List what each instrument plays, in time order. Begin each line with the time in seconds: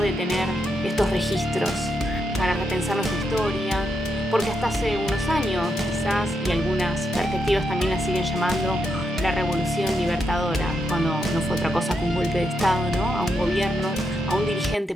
Already playing: fingered electric bass D1, distorted electric guitar D2 A2 D3
0.30 fingered electric bass F1, lead electric guitar C5, snare, ride
0.64 lead electric guitar D5, ride
0.95 fingered electric bass D1, distorted electric guitar D2 A2, kick, ride
0.99 distorted electric guitar D3
1.32 lead electric guitar F5, ride
1.66 fingered electric bass D1, lead electric guitar F5, snare, ride
1.86 snare
2.01 distorted electric guitar D2 A2 D3, kick, ride
2.32 fingered electric bass D1, distorted electric guitar D2 A2 D3, kick, ride
2.38 lead electric guitar D5
2.55 lead electric guitar C5
2.70 ride
2.89 snare
3.03 fingered electric bass F1, lead electric guitar D5, snare, ride
3.23 lead electric guitar C5
3.37 lead electric guitar D5, ride
3.71 fingered electric bass D1, distorted electric guitar D2 A2 D3, kick, ride
4.05 ride
4.40 fingered electric bass D1, lead electric guitar F5, snare, ride
4.74 distorted electric guitar D2 A2 D3, kick, ride
5.07 fingered electric bass D1, distorted electric guitar D2 A2 D3, kick, ride
5.12 lead electric guitar D5
5.43 ride
5.63 snare
5.77 fingered electric bass F1, snare, ride
6.11 lead electric guitar C5, ride
6.45 fingered electric bass D1, distorted electric guitar D2 A2, lead electric guitar D5, kick, ride
6.49 distorted electric guitar D3
6.79 ride
7.13 fingered electric bass D1, lead electric guitar G5, snare, ride
7.47 distorted electric guitar D2 A2 D3, kick, ride
7.81 fingered electric bass D1, distorted electric guitar D2 A2 D3, lead electric guitar F5, kick, ride
8.15 ride
8.35 snare
8.49 fingered electric bass F1, snare, ride
8.84 lead electric guitar D5, ride
9.17 fingered electric bass D1, distorted electric guitar D2 A2 D3, lead electric guitar F5, kick, ride
9.52 ride
9.86 fingered electric bass D1, snare, ride
10.06 snare
10.20 distorted electric guitar D2 A2 D3, kick, ride
10.52 fingered electric bass D1, distorted electric guitar D2 A2, kick, ride
10.56 distorted electric guitar D3, lead electric guitar C5
10.89 lead electric guitar D5, ride
11.23 fingered electric bass F1, snare, ride
11.57 ride
11.89 fingered electric bass D1, distorted electric guitar D2 A2, lead electric guitar F5, kick, ride
11.93 distorted electric guitar D3
12.25 ride
12.59 fingered electric bass D1, lead electric guitar F5, snare, ride
12.92 distorted electric guitar D2 A2 D3, kick, ride
13.26 fingered electric bass D1, distorted electric guitar D2 A2 D3, lead electric guitar D5, kick, ride
13.62 ride
13.80 lead electric guitar D5, snare
13.94 fingered electric bass F1, lead electric guitar C5, snare, ride
14.31 lead electric guitar D5, ride
14.63 fingered electric bass D1, distorted electric guitar D2 A2 D3, kick, ride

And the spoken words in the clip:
de tener estos registros para repensar nuestra historia, porque hasta hace unos años quizás, y algunas perspectivas también la siguen llamando la revolución libertadora, cuando no fue otra cosa que un golpe de Estado, ¿no? A un gobierno, a un dirigente